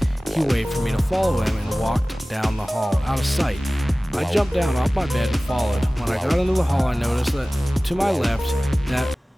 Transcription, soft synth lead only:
0.65 0.71 A#4 medium
0.75 0.84 A#4 medium
1.23 1.39 C5 loud
1.71 1.80 C5 medium
1.86 1.92 C5 medium
2.68 2.98 D#5 loud
4.52 4.58 A#4 medium
4.62 4.71 A#4 medium
5.10 5.26 C5 loud
5.49 5.55 D#5 medium
5.58 5.67 D#5 medium
6.69 6.76 F5 medium
6.80 6.89 F5 medium
8.39 8.45 A#4 medium
8.49 8.58 A#4 medium
8.97 9.13 C5 loud

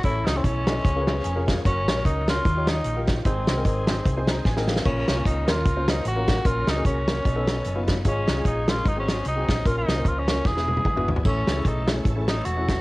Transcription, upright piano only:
0.03 0.63 A2 medium
0.03 0.29 C#4 medium
0.03 0.29 E4 medium
0.03 0.29 A4 medium
0.03 0.29 C#5 medium
0.35 0.58 C#4 medium
0.35 0.58 E4 medium
0.35 0.58 A4 medium
0.35 0.58 C#5 medium
0.67 0.84 C#4 medium
0.67 0.85 E4 medium
0.67 0.85 A4 medium
0.67 0.85 D#5 medium
0.85 1.44 C#3 medium
0.96 1.24 C#4 medium
0.96 1.25 F4 medium
0.96 1.25 G#4 medium
0.96 1.02 A#4 medium
1.01 1.27 B4 medium
1.24 1.46 G#5 medium
1.36 1.58 C#4 medium
1.36 1.58 F4 medium
1.36 1.58 G#4 medium
1.36 1.58 A#4 medium
1.47 1.64 F5 medium
1.65 1.89 C#4 medium
1.65 1.90 F#4 medium
1.65 1.90 A#4 medium
1.65 1.90 C#5 medium
1.96 2.19 C#4 medium
1.96 2.19 F#4 medium
1.96 2.19 A#4 medium
1.96 2.19 C#5 medium
2.28 2.45 C#4 medium
2.28 2.45 F#4 medium
2.28 2.45 A#4 medium
2.28 2.45 C#5 medium
2.45 3.04 D#3 medium
2.57 2.85 D#4 medium
2.57 2.85 F4 medium
2.57 2.85 G4 medium
2.57 2.85 C#5 medium
2.97 3.19 D#4 medium
2.97 3.19 F4 medium
2.97 3.19 G4 medium
2.97 3.19 A#4 medium
3.26 3.84 G#2 medium
3.26 3.50 C4 medium
3.26 3.50 D#4 medium
3.26 3.50 G#4 medium
3.26 3.50 C5 medium
3.57 3.79 C4 medium
3.57 3.79 D#4 medium
3.57 3.79 G#4 medium
3.57 3.79 A#4 medium
3.88 4.08 C4 medium
3.88 4.08 D#4 medium
3.88 4.08 G#4 medium
3.88 4.08 C5 medium
4.17 4.45 C4 medium
4.17 4.45 D#4 medium
4.17 4.45 G#4 medium
4.17 4.45 C5 medium
4.28 4.44 A#5 medium
4.46 4.67 G#5 medium
4.57 4.79 C4 medium
4.57 4.79 D#4 medium
4.57 4.79 G#4 medium
4.57 4.79 A#4 medium
4.68 4.84 F5 medium
4.85 5.44 A#2 medium
4.85 5.10 A#3 medium
4.85 5.10 C#4 medium
4.85 5.10 F4 medium
4.85 5.10 A#4 medium
5.16 5.39 A#3 medium
5.16 5.39 C#4 medium
5.16 5.39 F4 medium
5.16 5.39 A#4 medium
5.47 5.67 A#3 medium
5.47 5.67 C#4 medium
5.47 5.68 F4 medium
5.47 5.68 A#4 medium
5.76 6.05 A#3 medium
5.76 6.05 C#4 medium
5.76 6.05 F4 medium
5.76 6.05 C5 medium
6.16 6.38 A#3 medium
6.16 6.38 C#4 medium
6.16 6.39 F4 medium
6.16 6.38 A#4 medium
6.45 7.04 A#2 medium
6.45 6.70 A#3 medium
6.45 6.70 C#4 medium
6.45 6.70 F#4 medium
6.45 6.70 A#4 medium
6.76 6.99 A#3 medium
6.76 6.99 C#4 medium
6.76 6.99 F#4 medium
6.76 6.99 G#4 medium
7.08 7.25 A#3 medium
7.08 7.25 C#4 medium
7.08 7.25 F#4 medium
7.08 7.25 C#5 medium
7.25 7.84 B2 medium
7.36 7.65 B3 medium
7.36 7.65 C#4 medium
7.36 7.65 D#4 medium
7.36 7.65 A4 medium
7.76 7.98 B3 medium
7.76 7.98 C#4 medium
7.76 7.98 D#4 medium
7.76 7.98 F4 medium
8.06 8.64 G#2 medium
8.06 8.30 G#3 medium
8.06 8.30 C#4 medium
8.06 8.30 F4 medium
8.06 8.30 G#4 medium
8.37 8.59 G#3 medium
8.37 8.59 C#4 medium
8.37 8.59 F4 medium
8.37 8.60 G#4 medium
8.67 8.85 G#3 medium
8.67 8.85 C#4 medium
8.67 8.85 F4 medium
8.67 8.85 A#4 medium
8.85 9.44 G#2 medium
8.96 9.25 C4 medium
8.96 9.25 D#4 medium
8.96 9.25 F#4 medium
8.96 9.25 G#4 medium
9.36 9.58 C4 medium
9.36 9.58 D#4 medium
9.36 9.58 F#4 medium
9.36 9.58 G#4 medium
9.65 10.24 A#2 medium
9.65 9.90 A#3 medium
9.65 9.90 C#4 medium
9.65 9.90 F4 medium
9.65 9.90 A#4 medium
9.96 10.19 A#3 medium
9.96 10.19 C#4 medium
9.96 10.19 F4 medium
9.96 10.19 C5 medium
10.28 10.45 A#3 medium
10.28 10.45 C#4 medium
10.28 10.45 F4 medium
10.28 10.46 C#5 medium
10.45 11.04 E3 medium
10.56 10.85 B3 medium
10.56 10.85 D4 medium
10.56 10.85 E4 medium
10.56 10.85 G#4 medium
10.96 11.18 B3 medium
10.96 11.18 D4 medium
10.96 11.18 E4 medium
10.96 11.19 F#4 medium
11.25 11.84 A2 medium
11.25 11.50 A3 medium
11.25 11.50 C#4 medium
11.25 11.50 E4 medium
11.25 11.50 A4 medium
11.56 11.79 A3 medium
11.56 11.79 C#4 medium
11.56 11.79 E4 medium
11.56 11.79 G#4 medium
11.87 12.08 A3 medium
11.87 12.08 C#4 medium
11.87 12.08 E4 medium
11.87 12.08 G#4 medium
12.16 12.45 A3 medium
12.16 12.45 C#4 medium
12.16 12.45 E4 medium
12.16 12.22 G#4 medium
12.21 12.47 A4 medium
12.57 12.79 A3 medium
12.57 12.79 C#4 medium
12.57 12.79 E4 medium
12.57 12.79 F#4 medium

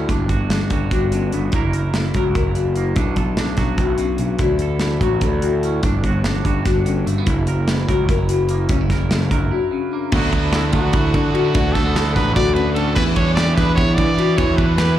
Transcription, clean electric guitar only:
0.00 0.12 F#3 medium
0.00 0.30 F#4 medium
0.09 1.50 G2 medium
0.09 0.50 D4 medium
0.30 0.72 F#4 medium
0.52 0.92 D4 medium
0.72 1.51 G3 medium
0.72 1.56 F#4 medium
0.94 1.51 D4 medium
1.13 1.51 D3 medium
1.33 1.51 B3 medium
1.53 2.97 F#2 medium
1.53 2.15 F#3 medium
1.53 2.76 A#3 medium
1.53 1.94 E4 medium
1.53 1.73 A#4 medium
1.74 2.15 A#4 soft
1.95 2.35 E4 medium
2.16 3.57 F#3 medium
2.16 2.95 A#4 medium
2.37 2.95 E4 medium
2.57 2.95 C#3 medium
2.77 2.94 A#3 medium
2.96 3.98 B2 medium
2.96 3.38 D4 medium
3.18 3.58 A4 medium
3.38 4.41 D4 medium
3.57 4.44 F#3 medium
3.57 4.62 F#4 medium
3.79 3.99 A2 medium
3.99 4.19 B2 medium
4.20 4.40 C#3 medium
4.40 5.81 D3 medium
4.40 4.81 E4 medium
4.62 5.02 A4 medium
4.82 5.22 E4 medium
5.02 5.87 F#3 medium
5.02 6.06 F#4 medium
5.23 5.82 E4 medium
5.43 5.81 A2 medium
5.65 5.82 C#4 medium
5.84 7.25 G2 medium
5.84 6.25 D4 medium
6.06 6.46 F#4 medium
6.26 6.66 D4 medium
6.46 7.25 G3 medium
6.46 7.48 F#4 medium
6.67 7.25 D4 medium
6.86 7.25 D3 medium
7.06 7.18 A3 medium
7.18 7.28 B3 medium
7.27 8.69 F#2 medium
7.27 7.69 E4 soft
7.48 7.89 A#4 medium
7.70 8.10 E4 medium
7.89 8.84 F#3 medium
7.89 8.68 A#4 medium
8.10 8.70 E4 medium
8.30 8.68 C#3 medium
8.50 8.68 A#3 medium
8.70 10.13 F#2 medium
8.70 8.81 C#4 medium
8.81 9.10 E4 soft
8.91 9.30 A#4 medium
9.11 9.51 E4 medium
9.31 10.10 F#3 medium
9.31 10.11 A#4 medium
9.52 10.11 E4 medium
9.72 10.11 C#3 medium
9.93 10.11 A#3 medium
10.13 11.53 D3 medium
10.13 10.74 F#3 medium
10.13 10.34 B3 medium
10.13 11.34 E4 medium
10.13 12.98 F#4 medium
10.34 10.54 B3 medium
10.54 10.75 B3 medium
10.74 11.53 F#3 medium
10.74 11.74 B3 medium
11.34 11.53 A2 medium
11.34 11.45 C#4 soft
11.45 11.55 E4 medium
11.55 12.94 D3 medium
11.75 11.85 A3 medium
11.85 12.15 B3 medium
11.96 12.76 E4 medium
12.15 12.94 F#3 medium
12.15 13.58 B3 medium
12.76 12.94 A2 medium
12.76 12.87 C#4 medium
12.87 12.97 E4 medium
12.98 14.39 E3 medium
13.19 13.59 D4 medium
13.39 14.19 G4 medium
13.58 14.99 B3 medium
13.58 14.42 D4 medium
14.19 14.39 B2 medium
14.19 14.37 G4 medium
14.39 14.99 E3 medium
14.59 14.99 D4 medium
14.80 14.99 G4 medium

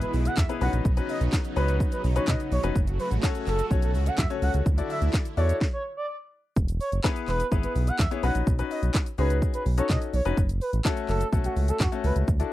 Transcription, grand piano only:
0.00 0.35 B3 medium
0.00 0.35 E4 medium
0.00 0.35 G#4 medium
0.00 0.35 B4 medium
0.49 0.61 B3 medium
0.49 0.61 E4 medium
0.49 0.61 G#4 medium
0.49 0.60 B4 medium
0.61 0.90 C#4 medium
0.61 0.90 D#4 medium
0.61 0.90 F#4 medium
0.61 0.90 B4 medium
0.97 1.42 C#4 medium
0.97 1.42 D#4 medium
0.97 1.42 F#4 medium
0.97 1.42 B4 medium
1.56 2.01 C#4 medium
1.56 2.01 D#4 medium
1.56 2.02 F#4 medium
1.56 2.02 B4 medium
2.16 2.52 C#4 medium
2.16 2.52 D#4 medium
2.16 2.52 F#4 medium
2.16 2.52 B4 medium
2.63 2.75 C#4 medium
2.63 2.75 D#4 medium
2.63 2.75 F#4 medium
2.63 2.76 B4 medium
3.23 3.59 C#4 loud
3.23 3.59 F#4 medium
3.23 3.59 A4 medium
3.23 3.59 C#5 loud
3.70 4.16 C#4 medium
3.70 4.16 F#4 medium
3.70 4.16 A4 medium
3.70 4.16 C#5 loud
4.30 4.66 C#4 medium
4.30 4.66 F#4 medium
4.30 4.66 A4 medium
4.30 4.66 C#5 loud
4.78 5.23 E4 medium
4.78 5.23 F#4 medium
4.78 5.23 A4 medium
4.78 5.23 D5 medium
5.37 5.61 E4 medium
5.37 5.61 F#4 medium
5.37 5.61 A4 medium
5.37 5.61 D5 medium
7.04 7.40 B3 loud
7.04 7.40 E4 medium
7.04 7.40 G#4 medium
7.04 7.40 B4 loud
7.52 7.97 B3 medium
7.52 7.97 E4 medium
7.52 7.97 G#4 medium
7.52 7.97 B4 medium
8.11 8.23 B3 medium
8.11 8.23 E4 medium
8.11 8.23 G#4 medium
8.11 8.23 C#5 medium
8.23 8.52 C#4 medium
8.23 8.52 D#4 medium
8.23 8.52 F#4 medium
8.23 8.52 B4 medium
8.59 9.04 C#4 medium
8.59 9.04 D#4 medium
8.59 9.04 F#4 medium
8.59 9.04 B4 medium
9.18 9.63 C#4 medium
9.18 9.63 D#4 medium
9.18 9.63 F#4 medium
9.18 9.64 G#4 medium
9.78 10.14 C#4 medium
9.78 10.14 D#4 medium
9.78 10.14 F#4 medium
9.78 10.14 A4 medium
10.25 10.37 C#4 medium
10.25 10.37 D#4 medium
10.25 10.37 F#4 medium
10.25 10.38 B4 medium
10.85 11.21 A3 loud
10.85 11.21 C#4 loud
10.85 11.21 F#4 medium
10.85 11.21 A4 loud
11.32 11.78 A3 medium
11.32 11.78 C#4 medium
11.32 11.78 F#4 medium
11.32 11.78 A4 medium
11.92 12.28 A3 medium
11.92 12.28 C#4 medium
11.92 12.28 F#4 medium
11.92 12.28 A4 medium
12.40 12.53 D4 medium
12.40 12.53 E4 medium
12.40 12.53 F#4 medium
12.40 12.53 A4 medium

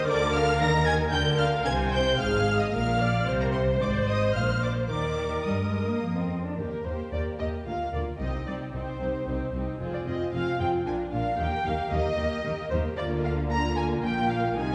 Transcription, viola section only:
0.07 1.11 A#4 medium
1.13 1.66 A#4 medium
1.67 2.20 C5 medium
2.20 2.73 G#4 medium
2.74 3.00 A#4 medium
3.00 3.27 D5 medium
3.27 4.90 C5 medium
4.90 6.27 A#4 medium
6.57 6.84 A#3 soft
6.57 6.84 G4 soft
6.85 7.11 A#3 soft
6.85 7.11 G4 soft
7.12 7.38 A#3 soft
7.12 7.38 G4 soft
7.39 7.65 A#3 soft
7.39 7.66 G4 soft
7.66 7.92 A#3 soft
7.66 7.92 F4 soft
7.93 8.19 A#3 soft
7.93 8.19 F4 soft
8.20 8.45 C4 soft
8.20 8.46 D#4 soft
8.47 8.72 C4 soft
8.47 8.72 D#4 soft
8.73 8.99 C4 soft
8.73 8.99 D#4 soft
9.00 9.26 C4 soft
9.00 9.25 D#4 soft
9.27 9.53 C4 soft
9.27 9.52 D#4 soft
9.54 9.79 C4 soft
9.54 9.80 D#4 soft
9.80 10.06 C4 soft
9.80 10.06 F4 soft
10.07 10.32 C4 soft
10.07 10.32 F4 soft
10.33 10.58 C4 soft
10.33 10.58 F4 soft
10.59 10.85 C4 soft
10.59 10.84 F4 soft
10.85 11.10 D4 soft
10.85 11.10 F4 soft
11.11 11.38 D4 soft
11.11 11.38 F4 soft
11.37 11.63 A#3 soft
11.37 11.63 G4 soft
11.64 11.89 A#3 soft
11.64 11.89 G4 soft
11.90 12.16 A#3 medium
11.90 12.15 G4 soft
12.17 12.42 A#3 soft
12.17 12.42 G4 soft
12.43 12.68 A#3 soft
12.43 12.69 G4 soft
12.70 12.95 A#3 medium
12.70 12.96 G4 soft
12.96 13.46 A#3 medium
12.96 13.46 F4 medium
13.50 14.55 A#3 medium
13.50 14.55 F4 medium
14.57 14.74 D#3 medium
14.57 14.74 D#4 medium

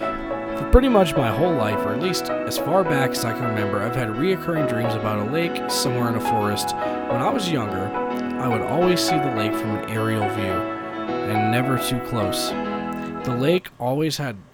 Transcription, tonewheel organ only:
0.00 2.00 C#5 medium
0.00 4.53 E5 medium
0.00 2.00 A5 medium
0.00 8.77 E6 medium
2.02 8.77 B4 medium
2.02 4.54 F#5 medium
4.58 8.78 F#5 medium
4.58 8.78 G#5 medium
8.81 11.06 C#5 medium
8.81 13.58 E5 medium
8.81 11.06 A5 medium
8.81 13.58 E6 medium
11.08 13.58 B4 medium
11.08 12.48 F#5 medium
12.50 13.58 G#5 medium

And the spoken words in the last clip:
For pretty much my whole life, or at least as far back as I can remember, I've had reoccurring dreams about a lake somewhere in a forest. When I was younger, I would always see the lake from an aerial view, and never too close. The lake always had